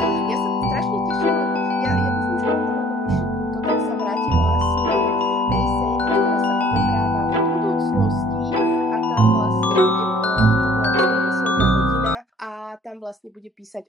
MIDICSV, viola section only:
0, 0, Header, 1, 2, 480
1, 0, Start_track
1, 0, Key_signature, 1, "minor"
1, 0, Tempo, 609137
1, 1467, Time_signature, 4, 2, 24, 8
1, 9573, End_track
2, 0, Start_track
2, 0, Title_t, "Viola section"
2, 0, Program_c, 0, 48
2, 13, Note_on_c, 0, 64, 39
2, 375, Note_off_c, 0, 64, 0
2, 981, Note_on_c, 0, 64, 40
2, 1341, Note_off_c, 0, 64, 0
2, 1956, Note_on_c, 0, 63, 40
2, 2311, Note_off_c, 0, 63, 0
2, 2900, Note_on_c, 0, 63, 42
2, 3264, Note_off_c, 0, 63, 0
2, 3857, Note_on_c, 0, 64, 46
2, 4220, Note_off_c, 0, 64, 0
2, 4824, Note_on_c, 0, 64, 44
2, 5186, Note_off_c, 0, 64, 0
2, 5790, Note_on_c, 0, 64, 49
2, 6146, Note_off_c, 0, 64, 0
2, 6743, Note_on_c, 0, 64, 49
2, 7101, Note_off_c, 0, 64, 0
2, 7702, Note_on_c, 0, 66, 54
2, 8060, Note_off_c, 0, 66, 0
2, 8654, Note_on_c, 0, 66, 51
2, 9012, Note_off_c, 0, 66, 0
2, 9573, End_track
0, 0, End_of_file